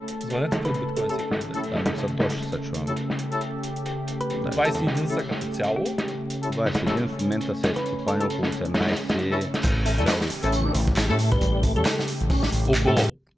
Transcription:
Already playing: C#3 A3 A4
0.08 closed hi-hat
0.21 closed hi-hat
0.30 closed hi-hat
0.52 snare, closed hi-hat
0.65 B4, snare, closed hi-hat
0.74 closed hi-hat
0.97 A4, closed hi-hat
1.09 C#4 E4 G4 A4, closed hi-hat
1.19 closed hi-hat
1.31 snare
1.41 closed hi-hat
1.54 C#4 E4 G4 A4, closed hi-hat
1.63 closed hi-hat, open hi-hat
1.75 snare
1.86 snare, closed hi-hat
1.98 snare, closed hi-hat
2.08 closed hi-hat
2.20 snare, closed hi-hat
2.30 snare, closed hi-hat
2.42 closed hi-hat
2.52 G4, closed hi-hat
2.74 closed hi-hat
2.87 C#4 E4 G4 A4, closed hi-hat
2.96 closed hi-hat
3.10 snare
3.19 closed hi-hat
3.32 C#4 E4 G4 A4, closed hi-hat
3.41 closed hi-hat
3.63 closed hi-hat
3.76 closed hi-hat
3.85 closed hi-hat
4.07 closed hi-hat
4.21 B4, closed hi-hat
4.30 closed hi-hat
4.52 closed hi-hat
4.65 C#4 E4 G4 A4, closed hi-hat
4.75 A4, closed hi-hat
4.87 snare
4.97 closed hi-hat
5.09 C#4 E4 G4 A4, closed hi-hat
5.19 closed hi-hat, open hi-hat
5.31 snare
5.41 closed hi-hat
5.54 closed hi-hat
5.63 closed hi-hat
5.76 G4
5.85 closed hi-hat
5.98 snare, closed hi-hat
6.08 C#4, closed hi-hat
6.30 closed hi-hat
6.43 C#4 E4 G4 A4, closed hi-hat
6.52 closed hi-hat
6.65 snare
6.74 snare, closed hi-hat
6.87 C#4 E4 G4 A4, snare, closed hi-hat
6.97 closed hi-hat
7.19 closed hi-hat
7.32 closed hi-hat
7.41 closed hi-hat
7.63 snare, closed hi-hat
7.76 B4, snare, closed hi-hat
7.86 closed hi-hat
7.98 closed hi-hat
8.08 A4, closed hi-hat
8.21 C#4 E4 G4 A4, closed hi-hat
8.30 closed hi-hat
8.43 snare
8.52 closed hi-hat
8.65 closed hi-hat
8.74 snare, closed hi-hat
8.80 snare, closed hi-hat
8.87 snare, closed hi-hat
8.92 snare, closed hi-hat
8.97 closed hi-hat
9.09 snare, closed hi-hat
9.18 snare, closed hi-hat
9.32 C#4 E4 G4 A4, closed hi-hat
9.41 closed hi-hat
9.54 snare, closed hi-hat
9.63 A1 C#3 A3 G4, kick, closed hi-hat, crash
9.86 A3, closed hi-hat, open hi-hat
9.98 E2 G3 C#4 E4 G4 A4, closed hi-hat
10.08 D4, snare, clap, closed hi-hat
10.21 snare
10.30 closed hi-hat, open hi-hat
10.43 A1 C#4 E4 G4 A4, closed hi-hat
10.52 C#4, closed hi-hat
10.65 D4
10.74 A1, closed hi-hat, open hi-hat
10.87 kick, closed hi-hat
10.97 snare, clap, closed hi-hat
11.10 A2 A3 C#4 E4 G4 A4
11.19 A3, closed hi-hat, open hi-hat
11.32 G3 B4, kick, closed hi-hat
11.41 A1, kick, closed hi-hat
11.63 A3, kick, closed hi-hat, open hi-hat
11.76 E2 G3 C#4 E4 G4 A4, closed hi-hat
11.85 D4 A4, snare, clap, closed hi-hat
11.99 snare
12.08 closed hi-hat, open hi-hat
12.21 A1, closed hi-hat
12.30 C#4, kick, closed hi-hat, open hi-hat
12.43 D4, snare
12.52 A1, closed hi-hat, open hi-hat
12.65 closed hi-hat
12.75 clap, closed hi-hat
12.87 A2 A3 C#4 E4 G4 A4
12.96 A3, snare, closed hi-hat, open hi-hat

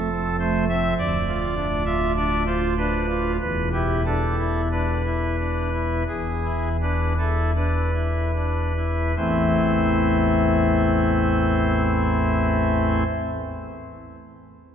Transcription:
Already playing: F1 F2 A4
0.11 C4
0.40 A3 C5
0.69 C4 E5
0.98 D1 D2 D5
1.28 F4
1.56 D4
1.85 F4 E5
2.17 D4 D5
2.46 F4 C5
2.78 D4 B4
3.09 F4
3.41 E1 E2 B4
3.73 E4 G4
4.06 D4 A4
4.39 E4
4.71 D4 B4
5.06 E4
5.39 D4
5.73 E4
6.08 E1 E2 G#4
6.44 E4
6.81 D4 B4
7.18 E4 A4
7.56 D4 B4
7.95 E4
8.36 D4
8.77 E4
9.17 A1 E2 E3 A3 C4 E4 C5

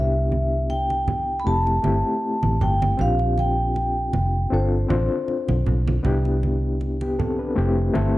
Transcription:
Already playing: C2 B3 D4 E4 G4 E5
0.32 high conga
0.70 G5, muted conga
0.90 muted conga
1.08 high conga, low conga
1.40 B5
1.44 F1 A3 C4 E4 G4 A5
1.67 muted conga
1.82 G1 A3 C4 E4 G4, high conga
2.43 A1, high conga
2.61 G1 G5, low conga
2.82 high conga
2.97 A#1 C4 D4 F4 G4 F5, muted conga, low conga
3.19 muted conga
3.38 G5, high conga
3.76 muted conga
4.13 F1, high conga, low conga
4.50 G1 C4 D4 F4 A4 C5
4.88 A1 C4 D4 F4 C5, high conga
5.28 muted conga
5.49 B1, muted conga, high conga
5.66 B1, low conga
5.88 high conga
6.03 C2 B3 D4 E4 G4, muted conga, low conga
6.25 muted conga
6.43 high conga
6.81 muted conga
7.01 B3 G4, muted conga
7.19 C4 A4, high conga, low conga
7.39 D4 B4
7.55 F1 A3 C4 E4 G4
7.94 G1 A3 C4 E4 A4, high conga

